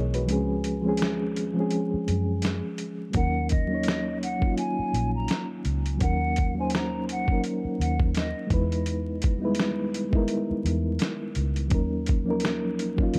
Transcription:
Already playing: fingered electric bass B1, reed electric piano G#3 B3 D#4 E4 G#4 A#4 C#5 D#5
0.14 reed electric piano F#4 B4, closed hi-hat
0.26 fingered electric bass C#2, reed electric piano F3 G#3 C4, closed hi-hat
0.30 reed electric piano C#4 G#4
0.64 closed hi-hat
0.82 reed electric piano F3 G#3 C4
0.87 reed electric piano C#4 G#4
0.97 closed hi-hat
1.02 snare
1.36 closed hi-hat
1.54 reed electric piano F3 G#3 C4
1.59 reed electric piano C#4 G#4
1.71 closed hi-hat
1.94 muted fingered electric bass stroke
2.08 fingered electric bass F#2, closed hi-hat
2.42 snare, closed hi-hat
2.78 closed hi-hat
3.10 reed electric piano F#3 A#3 C#4, closed hi-hat
3.15 fingered electric bass D#2, reed electric piano D#4 A#4, flute F#5, kick
3.49 flute D#5, kick, closed hi-hat
3.67 reed electric piano F#3 A#3 C#4
3.73 reed electric piano D#4 C#5
3.83 closed hi-hat
3.88 snare
4.23 flute F#5, closed hi-hat
4.39 reed electric piano F#3 A#3 C#4, kick
4.44 reed electric piano D#4 F4
4.57 flute G#5, closed hi-hat
4.79 muted fingered electric bass stroke
4.94 fingered electric bass A#1, closed hi-hat
5.16 flute A#5
5.28 snare, closed hi-hat
5.65 fingered electric bass C#2, closed hi-hat
5.86 closed hi-hat
5.97 reed electric piano F#3 A#3 C#4, kick, closed hi-hat
6.01 fingered electric bass D#2, reed electric piano D#4 A#4, flute F#5
6.36 kick, closed hi-hat
6.54 reed electric piano F#3 A#3 C#4
6.59 reed electric piano D#4 C5, flute G#5
6.70 closed hi-hat
6.74 flute A#5, snare
7.09 flute F#5, closed hi-hat
7.26 reed electric piano F#3 A#3 C#4, kick
7.31 reed electric piano D#4 A#4
7.44 closed hi-hat
7.65 muted fingered electric bass stroke
7.80 fingered electric bass D#2, flute F#5, closed hi-hat
8.00 kick
8.15 flute D#5, snare, closed hi-hat
8.47 fingered electric bass E2, reed electric piano G#3 B3 D#4, kick, closed hi-hat
8.52 reed electric piano E4 B4
8.72 closed hi-hat
8.86 closed hi-hat
9.22 kick, closed hi-hat
9.38 reed electric piano G3 B3 D#4
9.43 reed electric piano G#3 E4 B4
9.55 closed hi-hat
9.60 snare
9.94 closed hi-hat
10.10 reed electric piano G#3 B3 D#4, kick
10.15 reed electric piano E4 A#4
10.28 closed hi-hat
10.51 muted fingered electric bass stroke
10.65 fingered electric bass E2, closed hi-hat
10.99 snare, closed hi-hat
11.35 fingered electric bass C#2, closed hi-hat
11.56 closed hi-hat
11.68 fingered electric bass D#2, reed electric piano F#3 A#3 C#4, kick, closed hi-hat
11.73 reed electric piano D#4 A#4
12.06 kick, closed hi-hat
12.24 reed electric piano F3 A#3 C#4
12.29 reed electric piano F#3 D#4 A#4
12.40 closed hi-hat
12.45 snare
12.79 closed hi-hat
12.97 reed electric piano F#3 A#3 C#4, kick
13.01 reed electric piano D#4 F4
13.14 fingered electric bass D#3, closed hi-hat

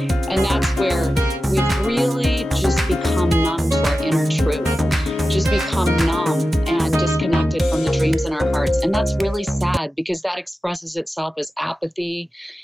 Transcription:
Already playing: analog synth bass C#3
0.09 grand piano C#3 C4 F4, kick, closed hi-hat, shaker
0.23 closed hi-hat, shaker
0.36 analog synth bass C#2, horn section G#3 G#4, open hi-hat, shaker
0.50 analog synth bass C#2, grand piano C#3 C4 F4, closed hi-hat, shaker
0.63 kick, clap, closed hi-hat, shaker
0.76 grand piano C#3 C4 F4, closed hi-hat, shaker
0.90 analog synth bass C#2, open hi-hat, shaker
1.03 closed hi-hat, shaker
1.17 grand piano C#3 C4 G4, horn section A#3 A#4, kick, closed hi-hat, shaker
1.30 closed hi-hat, shaker
1.44 analog synth bass C#2, open hi-hat, shaker
1.57 grand piano C#3 C4 G#4, horn section G#3 G#4, closed hi-hat, shaker
1.70 kick, clap, closed hi-hat, shaker
1.83 grand piano C#3 C4 F4, closed hi-hat, shaker
1.97 analog synth bass C#3, open hi-hat, shaker
2.11 closed hi-hat, shaker
2.24 grand piano C#3 C4 D#4, kick, closed hi-hat, shaker
2.37 closed hi-hat, shaker
2.51 analog synth bass C#2, open hi-hat, shaker
2.64 analog synth bass C#2, grand piano C#3 C4 G4, closed hi-hat, shaker
2.78 kick, clap, closed hi-hat, shaker
2.91 grand piano C#3 C4 F4, closed hi-hat, shaker
3.04 analog synth bass D#2, grand piano C#3 G#3 D#4, open hi-hat, shaker
3.18 closed hi-hat, shaker
3.31 horn section G#3 G#4, kick, closed hi-hat, shaker
3.45 closed hi-hat, shaker
3.58 analog synth bass D#2, open hi-hat, shaker
3.71 grand piano C#3 G#3 D#4, horn section C#4 C#5, closed hi-hat, shaker
3.85 kick, clap, closed hi-hat, shaker
3.98 grand piano C#3 G#3 D#4, closed hi-hat, shaker
4.12 analog synth bass D#3, open hi-hat, shaker
4.25 closed hi-hat, shaker
4.38 grand piano C#3 G#3 C4, kick, closed hi-hat, shaker
4.52 closed hi-hat, shaker
4.65 analog synth bass D#2, horn section A#3 A#4, open hi-hat, shaker
4.78 analog synth bass D#2, grand piano C#3 G#3 D#4, closed hi-hat, shaker
4.92 kick, clap, closed hi-hat, shaker
5.05 grand piano C#3 G#3 D#4, closed hi-hat, shaker
5.19 analog synth bass D#2, open hi-hat, shaker
5.32 closed hi-hat, shaker
5.45 grand piano C#3 G#3 C#4, horn section C4 C5, kick, closed hi-hat, shaker
5.59 clap, closed hi-hat, shaker
5.72 analog synth bass D#2, open hi-hat, shaker
5.86 grand piano C#3 G#3 D#4, horn section A#3 A#4, closed hi-hat, shaker
5.99 kick, clap, closed hi-hat, shaker
6.12 grand piano C#3 G#3 D#4, closed hi-hat, shaker
6.26 analog synth bass D#3, open hi-hat, shaker
6.39 closed hi-hat, shaker
6.52 grand piano C#3 G#3 D#4, kick, closed hi-hat, shaker
6.66 horn section F3 F4, closed hi-hat, shaker
6.79 analog synth bass D#2, open hi-hat, shaker
6.93 analog synth bass D#2, grand piano C#3 G#3 D#4, horn section D#4 D#5, closed hi-hat, shaker
7.06 horn section D#4 D#5
7.20 grand piano C#3 G#3 D#4
7.33 analog synth bass D#2, horn section D#4 D#5
7.60 grand piano C#3 C4 F4, marimba C5, kick, closed hi-hat, crash, shaker
7.73 grand piano C#3 C4 F4, closed hi-hat, shaker
7.86 analog synth bass C#2, marimba A#4, shaker
8.00 closed hi-hat, shaker
8.13 marimba A#4, finger snap, kick, closed hi-hat, shaker
8.26 closed hi-hat, shaker
8.40 analog synth bass C#2, grand piano C#3 C4 F4, marimba C5, shaker
8.54 closed hi-hat, shaker
8.67 marimba C5, kick, closed hi-hat, shaker
8.80 closed hi-hat, shaker
8.93 analog synth bass C#2, marimba D#5, shaker
9.07 closed hi-hat, shaker
9.20 marimba C#5, finger snap, kick, closed hi-hat, shaker
9.34 closed hi-hat, shaker
9.47 analog synth bass C#2, shaker
9.61 closed hi-hat, shaker
9.74 grand piano C#3, marimba C#5, kick, closed hi-hat, shaker

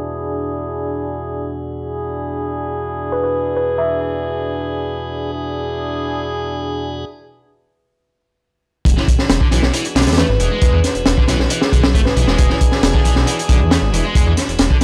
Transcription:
Already playing: tonewheel organ E2 B2 D4 F#4 G#4, brass ensemble D4 E4 G#4
1.80 brass ensemble D4 E4 G#4
3.12 kalimba B4
3.23 kalimba B4
3.56 kalimba B4
3.78 kalimba E5
5.33 brass ensemble D4 E4 G#4
8.85 detuned saw bass E1, tonewheel organ E3 B3 D4 F#4 G#4, kick, closed hi-hat
8.97 overdriven electric guitar E3, snare
9.08 kick, closed hi-hat
9.19 snare
9.30 detuned saw bass E1, snare, closed hi-hat
9.41 overdriven electric guitar D3, kick
9.51 detuned saw bass B1, overdriven electric guitar E3, snare, closed hi-hat
9.63 detuned saw bass B1, snare
9.74 overdriven electric guitar E3, closed hi-hat
9.85 closed hi-hat
9.95 detuned saw bass B1, overdriven electric guitar D3, snare, closed hi-hat
10.01 snare, closed hi-hat
10.07 detuned saw bass E2, snare, closed hi-hat
10.13 snare, closed hi-hat
10.17 overdriven electric guitar A3, kalimba B4, snare, closed hi-hat
10.29 detuned saw bass G#1, kalimba B4
10.40 detuned saw bass E1, overdriven electric guitar E3, brass ensemble D4 E4 G#4, closed hi-hat
10.51 overdriven electric guitar G#3
10.62 detuned saw bass E2, brass ensemble D4 E4 G#4, kalimba B4, kick, closed hi-hat
10.73 detuned saw bass E2, overdriven electric guitar E3
10.84 snare, closed hi-hat
10.95 detuned saw bass E1, closed hi-hat
11.06 detuned saw bass E1, snare, closed hi-hat
11.18 overdriven electric guitar D3, kick
11.28 detuned saw bass B1, overdriven electric guitar E3, snare, closed hi-hat
11.39 detuned saw bass B1, snare
11.50 overdriven electric guitar E3, closed hi-hat
11.61 kalimba G#4, snare
11.72 detuned saw bass B1, overdriven electric guitar D3, kick, closed hi-hat
11.84 snare
11.94 detuned saw bass G#1, overdriven electric guitar A3, kick, closed hi-hat
12.05 brass ensemble D4 E4 G#4, kalimba B4, snare
12.16 detuned saw bass B1, overdriven electric guitar E3, brass ensemble D4 E4 G#4, closed hi-hat
12.28 detuned saw bass E1, overdriven electric guitar G#3, snare
12.38 detuned saw bass E1, kick, closed hi-hat
12.50 overdriven electric guitar E3, snare
12.61 kick, closed hi-hat
12.72 snare
12.83 detuned saw bass E1, snare, closed hi-hat
12.94 overdriven electric guitar D3, kick
13.05 detuned saw bass B1, overdriven electric guitar E3, closed hi-hat
13.16 detuned saw bass B1, snare
13.27 overdriven electric guitar E3, closed hi-hat
13.39 closed hi-hat
13.49 detuned saw bass B1, overdriven electric guitar D3, kick, closed hi-hat
13.60 detuned saw bass E2
13.71 overdriven electric guitar A3, snare, closed hi-hat
13.82 detuned saw bass G#1
13.93 detuned saw bass E1, overdriven electric guitar E3, brass ensemble D4 E4 G#4, closed hi-hat
14.04 overdriven electric guitar G#3
14.15 detuned saw bass E2, brass ensemble D4 E4 G#4, kick, closed hi-hat
14.26 detuned saw bass E2, overdriven electric guitar E3
14.37 snare, closed hi-hat
14.48 detuned saw bass E1, closed hi-hat
14.59 detuned saw bass E1, snare, closed hi-hat
14.70 overdriven electric guitar D3, kick

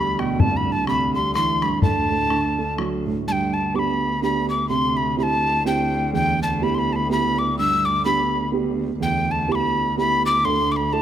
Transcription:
Already playing: cello D2, upright piano E2 G3, tin whistle B5
0.19 upright piano B2, tin whistle G5, bodhran
0.40 upright piano C2, tin whistle A5, bodhran
0.57 tin whistle B5
0.67 upright piano G2
0.72 tin whistle A5
0.87 upright piano C3, tin whistle B5, bodhran
1.14 upright piano G3, tin whistle C6
1.35 upright piano E3, tin whistle C6, bodhran
1.62 upright piano G2, tin whistle B5, bodhran
1.82 upright piano D2, tin whistle A5, bodhran
2.10 upright piano A2
2.30 upright piano D3, bodhran
2.58 upright piano A3
2.78 upright piano F#3, bodhran
3.06 upright piano A2
3.27 cello D2, upright piano G2, tin whistle A5
3.32 tin whistle G5
3.54 tin whistle A5
3.74 upright piano B3 D4 G4, tin whistle D6
3.79 tin whistle B5
4.22 upright piano B3 D4 G4, tin whistle B5
4.50 tin whistle D6
4.69 upright piano C3, tin whistle C6
4.97 tin whistle B5
5.17 upright piano C4 E4 G4, tin whistle B5
5.23 tin whistle A5
5.66 upright piano C4 E4 G4, tin whistle G5
6.13 upright piano E2, tin whistle G5
6.43 tin whistle A5
6.62 upright piano B3 E4 G4, tin whistle B5
6.75 tin whistle C6
6.79 tin whistle B5
6.93 tin whistle A5 B5
7.10 upright piano B3 E4 G4, tin whistle B5
7.39 tin whistle D6
7.59 upright piano G2, tin whistle E6
7.85 tin whistle D6
8.05 upright piano B3 D4 G4, tin whistle B5
8.52 upright piano B3 D4 G4
9.00 cello D2, upright piano E2, tin whistle G5
9.31 tin whistle A5
9.48 upright piano B3 E4 G4, tin whistle D6
9.55 tin whistle B5
9.97 upright piano B3 E4 G4, tin whistle B5
10.26 tin whistle D6
10.45 upright piano D2, tin whistle C6
10.72 tin whistle D6
10.76 tin whistle B5
10.93 upright piano D4 E4 A4, tin whistle A5

